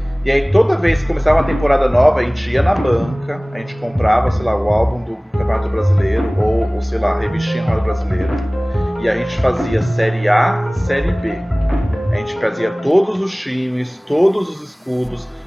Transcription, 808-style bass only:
0, 0, Header, 1, 2, 480
1, 0, Start_track
1, 0, Key_signature, -4, "minor"
1, 0, Tempo, 425532
1, 259, Time_signature, 4, 2, 24, 8
1, 14561, End_track
2, 0, Start_track
2, 0, Title_t, "808-style bass"
2, 0, Program_c, 0, 38
2, 0, Note_on_c, 0, 29, 106
2, 500, Note_on_c, 0, 44, 102
2, 517, Note_off_c, 0, 29, 0
2, 956, Note_off_c, 0, 44, 0
2, 980, Note_on_c, 0, 29, 108
2, 1441, Note_off_c, 0, 29, 0
2, 1460, Note_on_c, 0, 29, 103
2, 2151, Note_off_c, 0, 29, 0
2, 2180, Note_on_c, 0, 37, 106
2, 2871, Note_off_c, 0, 37, 0
2, 2900, Note_on_c, 0, 37, 109
2, 3260, Note_on_c, 0, 49, 97
2, 3277, Note_off_c, 0, 37, 0
2, 3374, Note_off_c, 0, 49, 0
2, 3380, Note_on_c, 0, 49, 101
2, 4417, Note_off_c, 0, 49, 0
2, 4460, Note_on_c, 0, 37, 107
2, 4700, Note_on_c, 0, 36, 103
2, 4717, Note_off_c, 0, 37, 0
2, 4814, Note_off_c, 0, 36, 0
2, 4820, Note_on_c, 0, 37, 108
2, 5281, Note_off_c, 0, 37, 0
2, 5300, Note_on_c, 0, 36, 102
2, 5530, Note_off_c, 0, 36, 0
2, 6020, Note_on_c, 0, 36, 102
2, 6500, Note_on_c, 0, 43, 94
2, 6517, Note_off_c, 0, 36, 0
2, 6728, Note_off_c, 0, 43, 0
2, 6740, Note_on_c, 0, 36, 108
2, 7100, Note_on_c, 0, 43, 98
2, 7117, Note_off_c, 0, 36, 0
2, 7214, Note_off_c, 0, 43, 0
2, 7220, Note_on_c, 0, 36, 105
2, 8180, Note_on_c, 0, 52, 99
2, 8197, Note_off_c, 0, 36, 0
2, 8636, Note_off_c, 0, 52, 0
2, 8660, Note_on_c, 0, 36, 106
2, 9121, Note_off_c, 0, 36, 0
2, 9140, Note_on_c, 0, 36, 100
2, 9831, Note_off_c, 0, 36, 0
2, 9860, Note_on_c, 0, 34, 109
2, 10551, Note_off_c, 0, 34, 0
2, 10580, Note_on_c, 0, 34, 112
2, 10940, Note_on_c, 0, 46, 102
2, 10957, Note_off_c, 0, 34, 0
2, 11054, Note_off_c, 0, 46, 0
2, 11060, Note_on_c, 0, 46, 103
2, 12097, Note_off_c, 0, 46, 0
2, 12140, Note_on_c, 0, 34, 108
2, 12380, Note_on_c, 0, 32, 101
2, 12397, Note_off_c, 0, 34, 0
2, 12494, Note_off_c, 0, 32, 0
2, 12500, Note_on_c, 0, 34, 104
2, 12961, Note_off_c, 0, 34, 0
2, 12980, Note_on_c, 0, 32, 106
2, 13325, Note_off_c, 0, 32, 0
2, 13340, Note_on_c, 0, 37, 104
2, 13580, Note_on_c, 0, 46, 100
2, 13597, Note_off_c, 0, 37, 0
2, 13694, Note_off_c, 0, 46, 0
2, 14561, End_track
0, 0, End_of_file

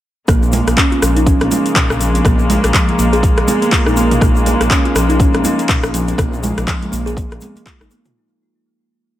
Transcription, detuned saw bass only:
0, 0, Header, 1, 2, 480
1, 0, Start_track
1, 0, Key_signature, -5, "minor"
1, 0, Tempo, 491803
1, 278, Time_signature, 4, 2, 24, 8
1, 8978, End_track
2, 0, Start_track
2, 0, Title_t, "Detuned saw bass"
2, 0, Program_c, 0, 39
2, 275, Note_on_c, 0, 34, 97
2, 594, Note_off_c, 0, 34, 0
2, 654, Note_on_c, 0, 34, 93
2, 729, Note_off_c, 0, 34, 0
2, 997, Note_on_c, 0, 34, 101
2, 1315, Note_off_c, 0, 34, 0
2, 1374, Note_on_c, 0, 34, 90
2, 1449, Note_off_c, 0, 34, 0
2, 1856, Note_on_c, 0, 34, 88
2, 2153, Note_off_c, 0, 34, 0
2, 2193, Note_on_c, 0, 34, 96
2, 2513, Note_off_c, 0, 34, 0
2, 2577, Note_on_c, 0, 34, 97
2, 2650, Note_off_c, 0, 34, 0
2, 2919, Note_on_c, 0, 34, 100
2, 3236, Note_off_c, 0, 34, 0
2, 3300, Note_on_c, 0, 34, 91
2, 3371, Note_off_c, 0, 34, 0
2, 3779, Note_on_c, 0, 34, 86
2, 4074, Note_off_c, 0, 34, 0
2, 4112, Note_on_c, 0, 34, 97
2, 4432, Note_off_c, 0, 34, 0
2, 4497, Note_on_c, 0, 34, 96
2, 4570, Note_off_c, 0, 34, 0
2, 4832, Note_on_c, 0, 34, 100
2, 5152, Note_off_c, 0, 34, 0
2, 5211, Note_on_c, 0, 34, 90
2, 5287, Note_off_c, 0, 34, 0
2, 5695, Note_on_c, 0, 34, 88
2, 5992, Note_off_c, 0, 34, 0
2, 6033, Note_on_c, 0, 34, 94
2, 6353, Note_off_c, 0, 34, 0
2, 6419, Note_on_c, 0, 34, 94
2, 6491, Note_off_c, 0, 34, 0
2, 6760, Note_on_c, 0, 34, 102
2, 7076, Note_off_c, 0, 34, 0
2, 7141, Note_on_c, 0, 34, 92
2, 7212, Note_off_c, 0, 34, 0
2, 7619, Note_on_c, 0, 32, 82
2, 7691, Note_off_c, 0, 32, 0
2, 8978, End_track
0, 0, End_of_file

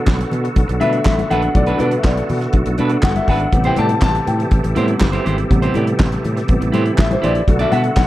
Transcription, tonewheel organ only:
0, 0, Header, 1, 2, 480
1, 0, Start_track
1, 0, Tempo, 493827
1, 1509, Time_signature, 4, 2, 24, 8
1, 7837, End_track
2, 0, Start_track
2, 0, Title_t, "Tonewheel organ"
2, 0, Program_c, 0, 16
2, 0, Note_on_c, 0, 50, 61
2, 0, Note_on_c, 0, 59, 65
2, 0, Note_on_c, 0, 66, 67
2, 0, Note_on_c, 0, 69, 75
2, 3391, Note_off_c, 0, 66, 0
2, 3392, Note_off_c, 0, 50, 0
2, 3392, Note_off_c, 0, 59, 0
2, 3427, Note_on_c, 0, 52, 73
2, 3428, Note_on_c, 0, 67, 59
2, 3432, Note_on_c, 0, 48, 58
2, 7227, Note_off_c, 0, 52, 0
2, 7228, Note_off_c, 0, 67, 0
2, 7229, Note_off_c, 0, 48, 0
2, 7230, Note_off_c, 0, 69, 0
2, 7268, Note_on_c, 0, 50, 73
2, 7270, Note_on_c, 0, 69, 80
2, 7274, Note_on_c, 0, 59, 62
2, 7274, Note_on_c, 0, 66, 62
2, 7837, Note_off_c, 0, 50, 0
2, 7837, Note_off_c, 0, 59, 0
2, 7837, Note_off_c, 0, 66, 0
2, 7837, Note_off_c, 0, 69, 0
2, 7837, End_track
0, 0, End_of_file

